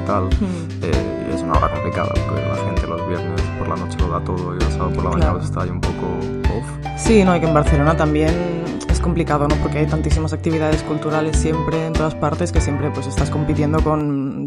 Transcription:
0.00 0.30 F#2 medium
0.00 0.27 G2 medium
0.00 2.73 G4 medium
0.00 0.28 C5 medium
0.00 2.74 C5 medium
0.00 2.74 E5 medium
0.07 0.31 C4 soft
0.07 0.30 E4 medium
0.07 snare soft
0.31 0.91 G2 medium
0.31 1.49 C3 medium
0.31 kick loud
0.31 snare soft
0.69 snare soft
0.81 snare soft
0.92 1.52 E2 medium
0.92 1.29 E3 medium
0.92 1.29 G3 medium
0.92 1.30 C4 medium
0.92 1.29 E4 medium
0.92 kick medium
0.92 snare loud
0.92 hi-hat pedal medium
1.30 1.54 C4 medium
1.30 1.53 E4 medium
1.30 snare soft
1.54 2.72 G2 medium
1.54 2.14 A2 medium
1.54 1.74 D5 loud
1.54 kick medium
1.54 snare soft
1.75 1.95 C5 medium
1.92 2.15 D5 medium
1.92 snare soft
2.03 snare soft
2.15 2.75 G#2 medium
2.15 2.75 E3 medium
2.15 2.75 G3 medium
2.15 2.75 C4 medium
2.15 2.76 E4 medium
2.15 2.36 C5 medium
2.15 kick medium
2.15 snare loud
2.15 hi-hat pedal medium
2.36 2.56 D5 medium
2.53 snare soft
2.57 2.77 B4 medium
2.77 3.95 G2 medium
2.77 3.36 G2 medium
2.77 2.97 D5 loud
2.77 kick loud
2.77 snare soft
2.98 3.17 B4 medium
3.14 4.98 G4 medium
3.14 snare soft
3.37 3.98 F#2 medium
3.37 3.96 D3 medium
3.37 3.97 B3 medium
3.37 7.63 G4 medium
3.37 3.97 G4 medium
3.37 3.59 C5 medium
3.37 3.65 E5 medium
3.37 kick medium
3.37 snare loud
3.37 hi-hat pedal medium
3.59 7.63 B4 medium
3.65 7.64 D5 medium
3.75 snare soft
3.99 4.34 E2 medium
3.99 4.59 D3 medium
3.99 kick loud
3.99 snare soft
4.37 muted upright bass stroke soft
4.37 snare soft
4.60 5.20 D2 medium
4.60 5.19 D3 medium
4.60 5.20 G3 medium
4.60 5.20 B3 medium
4.60 5.20 G4 medium
4.60 kick medium
4.60 snare loud
4.60 hi-hat pedal medium
4.98 snare soft
5.22 5.81 G1 medium
5.22 6.39 G2 medium
5.22 kick loud
5.22 snare soft
5.59 snare soft
5.83 6.43 A1 medium
5.83 6.42 D3 medium
5.83 6.42 G3 medium
5.83 6.43 B3 medium
5.83 6.43 G4 medium
5.83 kick medium
5.83 snare loud
5.83 hi-hat pedal medium
6.21 snare soft
6.44 7.04 B1 medium
6.44 7.03 D3 medium
6.44 6.84 A5 medium
6.44 kick loud
6.44 snare soft
6.82 7.05 G5 medium
6.82 snare soft
7.04 7.65 C2 medium
7.04 7.64 D3 medium
7.04 7.64 G3 medium
7.04 7.65 B3 medium
7.04 7.65 G4 medium
7.04 7.25 A5 medium
7.04 kick medium
7.04 snare loud
7.04 hi-hat pedal medium
7.26 7.46 G5 medium
7.43 7.66 E5 medium
7.43 snare soft
7.66 8.26 D2 medium
7.66 8.26 D3 medium
7.66 7.86 G4 medium
7.66 7.92 B4 medium
7.66 7.86 D5 medium
7.66 12.53 D5 medium
7.66 kick loud
7.66 snare soft
7.86 12.51 F#4 medium
7.86 9.06 A4 medium
7.92 12.52 A4 medium
8.04 snare soft
8.27 8.87 B1 medium
8.27 8.64 D3 medium
8.27 8.64 A3 medium
8.27 8.64 D4 medium
8.27 8.65 F#4 loud
8.27 kick medium
8.27 snare loud
8.27 hi-hat pedal medium
8.66 8.89 D4 soft
8.66 8.88 F#4 medium
8.66 snare soft
8.89 9.48 C2 medium
8.89 10.07 A2 medium
8.89 kick loud
8.89 snare soft
9.27 snare soft
9.50 10.09 D2 medium
9.50 9.86 D3 medium
9.50 9.86 A3 medium
9.50 9.87 D4 medium
9.50 9.86 F#4 medium
9.50 kick medium
9.50 snare loud
9.50 hi-hat pedal medium
9.87 10.11 D4 medium
9.87 10.10 F#4 medium
9.87 snare soft
10.11 10.71 F#2 medium
10.11 10.70 D3 medium
10.11 kick loud
10.11 snare soft
10.49 10.72 A4 medium
10.49 snare soft
10.72 11.32 A2 medium
10.72 11.08 D3 medium
10.72 11.08 A3 medium
10.72 11.09 D4 medium
10.72 11.12 E4 medium
10.72 11.08 F#4 loud
10.72 kick medium
10.72 snare loud
10.72 hi-hat pedal medium
11.09 11.33 D4 soft
11.09 11.32 F#4 medium
11.09 snare soft
11.14 11.53 A4 loud
11.33 11.69 D2 medium
11.33 11.92 B2 medium
11.33 kick loud
11.33 snare soft
11.53 11.73 B4 medium
11.71 13.53 D5 loud
11.71 snare soft
11.94 12.54 F#2 medium
11.94 12.53 A2 medium
11.94 kick medium
11.94 snare loud
11.94 hi-hat pedal medium
12.32 snare soft
12.55 13.73 G2 medium
12.55 13.15 G2 medium
12.55 12.76 F#4 medium
12.55 12.82 A4 medium
12.55 14.01 D5 medium
12.55 kick loud
12.55 snare soft
12.76 14.01 G4 medium
12.82 14.01 B4 medium
12.94 snare soft
13.16 13.76 F#2 medium
13.16 13.53 D3 medium
13.16 13.53 G3 medium
13.16 13.54 B3 medium
13.16 13.52 G4 medium
13.16 kick medium
13.16 snare medium
13.16 hi-hat pedal medium
13.54 13.78 B3 soft
13.54 13.77 G4 medium
13.54 snare soft
13.78 14.01 E2 medium
13.78 14.01 A2 medium
13.78 kick loud
13.78 snare soft

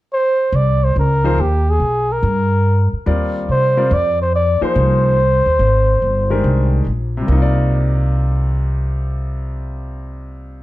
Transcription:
0.13 0.57 C5 medium
0.52 0.92 C2 medium
0.52 0.86 D5 medium
0.84 0.97 C5 medium
0.96 1.35 C#2 medium
0.96 1.42 A#4 medium
1.24 1.36 F3 medium
1.24 1.36 A#3 medium
1.24 1.37 D#4 medium
1.24 1.37 G#4 medium
1.24 1.37 C5 medium
1.38 1.77 D#2 medium
1.38 1.72 G4 medium
1.70 2.14 G#4 medium
1.80 2.19 B1 medium
2.12 2.95 A#4 medium
2.23 2.89 G2 medium
2.93 muted upright bass stroke soft
3.06 3.46 D#2 medium
3.06 3.72 G3 medium
3.06 3.72 C4 soft
3.06 3.72 F4 soft
3.06 3.72 A#4 soft
3.06 3.72 D5 medium
3.49 3.88 C3 medium
3.49 3.95 C5 medium
3.77 3.90 G3 medium
3.77 3.90 C4 medium
3.77 3.90 F4 medium
3.77 3.90 A#4 medium
3.77 3.90 D5 medium
3.91 4.58 F2 medium
3.91 4.21 D5 medium
4.22 4.33 C5 medium
4.35 4.61 D5 medium
4.61 5.15 F3 medium
4.61 5.15 A#3 medium
4.61 5.15 D#4 medium
4.61 5.15 G#4 medium
4.61 5.15 C5 medium
4.61 6.84 C5 medium
4.61 muted upright bass stroke soft
4.76 5.42 C2 medium
5.46 5.59 D#2 medium
5.59 5.99 G#1 medium
6.02 6.41 G1 medium
6.30 6.84 D#3 medium
6.30 6.84 G#3 medium
6.30 6.84 D4 medium
6.30 6.84 G4 medium
6.30 6.84 A#4 medium
6.44 6.83 C2 medium
6.87 7.26 A#1 medium
7.17 10.63 C3 medium
7.22 10.63 G3 medium
7.27 10.63 C2 medium
7.27 10.63 A#3 medium
7.32 10.63 D#4 medium
7.37 10.63 F4 medium
7.42 10.63 D5 medium

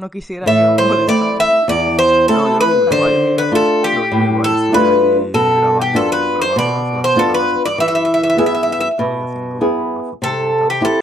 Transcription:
0.46 1.05 A2 medium
0.46 0.75 E5 medium
0.78 1.06 C5 medium
1.07 1.56 A3 soft
1.07 1.56 C4 soft
1.07 1.57 E4 soft
1.07 1.36 D5 medium
1.40 1.69 E5 medium
1.68 2.27 E2 medium
1.68 1.97 D5 medium
1.99 2.28 C5 medium
2.28 2.78 A3 soft
2.28 2.78 C4 soft
2.28 2.78 E4 soft
2.28 2.57 A4 medium
2.61 2.91 B4 medium
2.91 3.49 D3 medium
2.91 3.38 C5 medium
3.38 3.51 B4 medium
3.51 4.00 A3 soft
3.51 4.00 D4 soft
3.51 4.00 F4 soft
3.51 3.84 A4 medium
3.84 4.40 G4 medium
4.12 4.71 A2 medium
4.44 4.74 A4 medium
4.72 5.21 A3 soft
4.72 5.21 D4 soft
4.72 5.22 F4 soft
4.72 5.16 B4 medium
5.34 5.93 B2 medium
5.34 5.77 A4 medium
5.81 5.96 G4 medium
5.94 6.43 B3 soft
5.94 6.43 D4 soft
5.94 6.44 F4 soft
5.94 6.11 A4 medium
6.12 6.41 B4 medium
6.42 6.55 C5 medium
6.56 7.15 B2 medium
6.56 7.00 D5 medium
7.04 7.19 C5 medium
7.16 7.65 B3 soft
7.16 7.65 D4 soft
7.16 7.66 F4 medium
7.16 7.32 A4 medium
7.34 7.62 B4 medium
7.66 7.80 D5 medium
7.78 8.37 E3 medium
7.78 7.87 E5 medium
7.88 7.94 E5 medium
7.95 8.03 E5 medium
8.05 8.12 E5 soft
8.14 8.21 E5 medium
8.23 8.28 E5 soft
8.30 8.37 E5 soft
8.37 8.86 B3 soft
8.37 8.87 E4 soft
8.37 8.87 G#4 soft
8.37 8.45 E5 soft
8.46 8.53 E5 medium
8.55 8.62 E5 soft
8.63 8.70 E5 soft
8.72 8.79 E5 soft
8.81 8.87 E5 medium
8.99 9.58 B2 medium
9.61 10.09 B3 soft
9.61 10.09 E4 soft
9.61 10.10 G#4 soft
10.22 10.80 C3 medium
10.22 10.69 A4 medium
10.70 10.84 G4 medium
10.81 11.01 C4 soft
10.81 11.01 E4 soft
10.81 11.01 G4 soft
10.81 10.99 A4 medium

